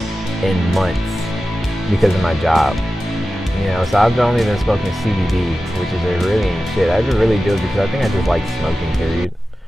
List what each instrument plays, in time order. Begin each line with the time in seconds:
Already playing: overdriven electric guitar A2 E3
0.02 picked electric bass A1, overdriven electric guitar A3 C#4 E4
0.25 picked electric bass A1, overdriven electric guitar A2 E3 A3 C#4 E4, crash
0.47 picked electric bass G2, overdriven electric guitar A3 C#4 E4
0.71 picked electric bass A1, overdriven electric guitar E3 A3 C#4 E4, snare, crash
0.93 picked electric bass A1, overdriven electric guitar A2 E3 A3 C#4 E4, kick
1.16 picked electric bass A1, overdriven electric guitar E3 A3 C#4 E4, crash
1.38 picked electric bass A1, overdriven electric guitar A3 C#4 E4
1.61 picked electric bass A1, overdriven electric guitar A2 E3 A3 C#4 E4, kick
1.65 crash
1.85 picked electric bass A1, overdriven electric guitar A3 C#4 E4
2.00 snare
2.08 picked electric bass A1, overdriven electric guitar A2 E3 A3 C#4 E4, crash
2.32 picked electric bass A2, overdriven electric guitar A3 C#4 E4
2.54 picked electric bass A1, overdriven electric guitar E3 A3 C#4 E4, snare, crash
2.76 picked electric bass A1, overdriven electric guitar A2 E3 A3 C#4 E4, kick
3.00 picked electric bass A1, overdriven electric guitar E3 A3 C#4 E4, crash
3.23 picked electric bass G2, overdriven electric guitar A3 C#4 E4
3.46 picked electric bass E1, overdriven electric guitar E3 G3 B3 E4, kick, crash
3.68 picked electric bass E1, overdriven electric guitar G3 B3 E4
3.82 snare
3.92 picked electric bass E1, overdriven electric guitar E3 G3 B3, crash
3.96 overdriven electric guitar E4
4.14 picked electric bass D2, overdriven electric guitar G3 B3 E4
4.37 picked electric bass E1, overdriven electric guitar E3 G3 B3 E4, snare, crash
4.60 picked electric bass E1, overdriven electric guitar E3 G3 B3 E4, kick
4.83 picked electric bass E1, overdriven electric guitar E3 G3 B3 E4, crash
5.05 picked electric bass E1, overdriven electric guitar G3 B3 E4
5.27 picked electric bass E1, overdriven electric guitar E3 G3 B3 E4, kick, crash
5.50 picked electric bass E1, overdriven electric guitar G3 B3 E4
5.65 snare
5.73 picked electric bass E1, overdriven electric guitar E3 G3 B3 E4, crash
5.96 picked electric bass E2, overdriven electric guitar G3 B3 E4
6.19 picked electric bass E1, overdriven electric guitar E3 G3 B3 E4, snare, crash
6.42 picked electric bass E1, overdriven electric guitar E3 G3 B3 E4, kick
6.64 picked electric bass E1, overdriven electric guitar E3 G3 B3 E4, crash
6.87 picked electric bass D2, overdriven electric guitar G3 B3 E4
7.10 picked electric bass B1, overdriven electric guitar B2 F#3 B3 D4, kick, crash
7.31 overdriven electric guitar F#3 B3 D4
7.35 picked electric bass B1
7.47 snare
7.53 picked electric bass B1, overdriven electric guitar B2 F#3 B3 D4, crash
7.79 picked electric bass A2, overdriven electric guitar F#3 B3 D4
8.01 picked electric bass B1, overdriven electric guitar B2 F#3 B3 D4, snare, crash
8.26 picked electric bass B1, overdriven electric guitar B2 F#3 B3 D4, kick
8.46 picked electric bass B1, overdriven electric guitar B2 F#3 B3 D4, crash
8.70 picked electric bass B1, overdriven electric guitar F#3 B3 D4
8.92 picked electric bass B1, overdriven electric guitar B2 F#3 B3 D4, kick, crash
9.16 picked electric bass B1, overdriven electric guitar F#3 B3 D4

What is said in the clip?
in months because of my job. You know, so I've only been smoking CBD, which is a really ain't shit. I just really do it because I think I just like smoking. Period.